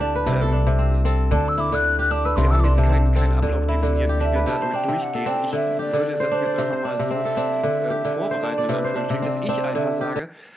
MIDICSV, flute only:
0, 0, Header, 1, 2, 480
1, 0, Start_track
1, 0, Key_signature, 0, "major"
1, 0, Tempo, 526778
1, 242, Time_signature, 4, 2, 24, 8
1, 9289, End_track
2, 0, Start_track
2, 0, Title_t, "Flute"
2, 0, Program_c, 0, 73
2, 0, Note_on_c, 0, 81, 92
2, 449, Note_off_c, 0, 81, 0
2, 1220, Note_on_c, 0, 81, 92
2, 1353, Note_on_c, 0, 88, 96
2, 1366, Note_off_c, 0, 81, 0
2, 1459, Note_on_c, 0, 86, 94
2, 1473, Note_off_c, 0, 88, 0
2, 1591, Note_on_c, 0, 90, 105
2, 1605, Note_off_c, 0, 86, 0
2, 1817, Note_off_c, 0, 90, 0
2, 1822, Note_on_c, 0, 90, 88
2, 1928, Note_on_c, 0, 86, 94
2, 1942, Note_off_c, 0, 90, 0
2, 2052, Note_on_c, 0, 88, 84
2, 2065, Note_off_c, 0, 86, 0
2, 2151, Note_on_c, 0, 84, 94
2, 2165, Note_off_c, 0, 88, 0
2, 2283, Note_on_c, 0, 88, 96
2, 2297, Note_off_c, 0, 84, 0
2, 2368, Note_on_c, 0, 86, 67
2, 2382, Note_off_c, 0, 88, 0
2, 2403, Note_on_c, 0, 84, 84
2, 2417, Note_off_c, 0, 86, 0
2, 2525, Note_off_c, 0, 84, 0
2, 2530, Note_on_c, 0, 81, 73
2, 2753, Note_off_c, 0, 81, 0
2, 3604, Note_on_c, 0, 74, 80
2, 3823, Note_off_c, 0, 74, 0
2, 3853, Note_on_c, 0, 76, 98
2, 4068, Note_off_c, 0, 76, 0
2, 4089, Note_on_c, 0, 81, 104
2, 4333, Note_on_c, 0, 79, 92
2, 4347, Note_off_c, 0, 81, 0
2, 4575, Note_on_c, 0, 78, 85
2, 4588, Note_off_c, 0, 79, 0
2, 4813, Note_on_c, 0, 79, 94
2, 4827, Note_off_c, 0, 78, 0
2, 5044, Note_off_c, 0, 79, 0
2, 5052, Note_on_c, 0, 76, 98
2, 5267, Note_off_c, 0, 76, 0
2, 5294, Note_on_c, 0, 74, 93
2, 5777, Note_on_c, 0, 72, 94
2, 5791, Note_off_c, 0, 74, 0
2, 6249, Note_on_c, 0, 74, 81
2, 6262, Note_off_c, 0, 72, 0
2, 6486, Note_on_c, 0, 76, 93
2, 6499, Note_off_c, 0, 74, 0
2, 7444, Note_off_c, 0, 76, 0
2, 7449, Note_on_c, 0, 76, 90
2, 7686, Note_on_c, 0, 74, 84
2, 7700, Note_off_c, 0, 76, 0
2, 7925, Note_on_c, 0, 71, 83
2, 7939, Note_off_c, 0, 74, 0
2, 8163, Note_on_c, 0, 72, 73
2, 8177, Note_off_c, 0, 71, 0
2, 8405, Note_on_c, 0, 74, 81
2, 8419, Note_off_c, 0, 72, 0
2, 8647, Note_on_c, 0, 72, 87
2, 8661, Note_off_c, 0, 74, 0
2, 8886, Note_off_c, 0, 72, 0
2, 8894, Note_on_c, 0, 76, 85
2, 9113, Note_off_c, 0, 76, 0
2, 9289, End_track
0, 0, End_of_file